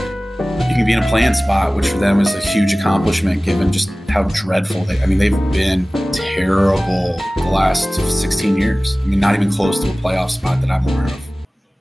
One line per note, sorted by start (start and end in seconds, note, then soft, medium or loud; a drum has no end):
0.00 0.57 G1 medium
0.00 0.39 B4 medium
0.39 0.57 E3 medium
0.39 0.57 G3 medium
0.39 0.57 D4 medium
0.39 0.57 F#4 medium
0.39 0.58 D5 medium
0.58 1.18 B1 medium
0.58 1.00 F#5 medium
0.58 snare medium
0.58 hi-hat pedal medium
1.01 1.20 E5 medium
1.01 snare soft
1.20 1.80 C#2 medium
1.20 1.62 F5 loud
1.20 brush sweep medium
1.20 snare soft
1.64 1.82 G#4 medium
1.81 2.41 D2 medium
1.81 2.20 D3 medium
1.81 2.20 B3 medium
1.81 2.20 C#4 medium
1.81 2.20 F4 medium
1.81 2.24 B4 medium
1.81 snare medium
1.81 hi-hat pedal soft
2.25 2.44 D#5 medium
2.25 snare soft
2.44 3.03 F#2 medium
2.44 3.03 E5 medium
2.44 brush sweep soft
2.44 snare soft
2.85 3.03 E3 medium
2.85 3.03 A3 medium
2.85 3.03 C4 medium
2.85 3.04 F#4 medium
3.04 3.64 E2 medium
3.04 snare medium
3.04 hi-hat pedal medium
3.47 3.65 F3 medium
3.47 3.65 G#3 medium
3.47 3.65 B3 medium
3.47 3.65 F4 medium
3.47 snare soft
3.66 3.87 G2 medium
3.66 high tom soft
3.87 4.07 F2 medium
4.08 4.27 D2 medium
4.08 high tom medium
4.28 4.88 G#2 medium
4.28 hi-hat pedal soft
4.28 mid tom medium
4.70 snare medium
4.90 5.50 C2 medium
4.90 brush sweep soft
4.90 kick medium
4.90 snare soft
4.90 crash medium
5.32 5.50 D3 medium
5.32 5.50 A#3 medium
5.32 5.50 C4 medium
5.32 5.50 D#4 medium
5.51 6.11 D2 medium
5.51 snare medium
5.51 hi-hat pedal soft
5.94 6.11 D3 medium
5.94 6.11 A#3 medium
5.94 6.12 C4 medium
5.94 6.12 D4 medium
5.94 snare soft
6.12 6.73 D#2 medium
6.12 brush sweep soft
6.12 snare soft
6.19 6.57 A#4 medium
6.57 6.75 D5 medium
6.74 7.14 A#1 medium
6.74 snare medium
6.74 hi-hat pedal medium
6.79 7.18 G5 medium
7.16 7.37 A#5 medium
7.16 muted upright bass stroke soft
7.16 snare soft
7.36 7.75 F1 medium
7.36 7.96 F3 soft
7.36 7.96 A3 soft
7.36 7.96 D#4 soft
7.36 7.97 G4 soft
7.36 brush sweep soft
7.36 snare soft
7.41 7.59 A5 medium
7.61 7.79 F5 medium
7.78 muted upright bass stroke soft
7.82 8.00 C5 medium
7.97 8.37 G1 medium
7.97 8.36 F3 medium
7.97 8.36 A3 soft
7.97 8.36 D#4 soft
7.97 8.36 G4 medium
7.97 snare medium
7.97 hi-hat pedal soft
8.02 8.41 A4 medium
8.39 muted upright bass stroke soft
8.39 snare soft
8.44 9.63 A4 medium
8.59 9.19 C2 medium
8.59 brush sweep soft
8.59 snare soft
9.20 9.60 A1 medium
9.20 snare medium
9.20 hi-hat pedal soft
9.62 9.81 D3 medium
9.62 9.81 A#3 medium
9.62 9.81 C4 medium
9.62 9.82 A4 medium
9.62 muted upright bass stroke soft
9.82 10.42 A#1 medium
9.82 brush sweep soft
9.82 snare soft
10.43 11.04 C2 medium
10.43 snare medium
10.43 hi-hat pedal medium
10.86 11.04 D3 medium
10.86 11.04 A#3 soft
10.86 11.05 C4 soft
10.86 11.05 A4 medium
10.86 snare soft
11.05 11.45 D2 medium
11.05 brush sweep soft
11.05 snare soft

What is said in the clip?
you can be in a play-in spot which for them is a huge accomplishment given just how dreadful they i mean they've been terrible the last 16 years i mean not even close to a playoff spot that i'm aware of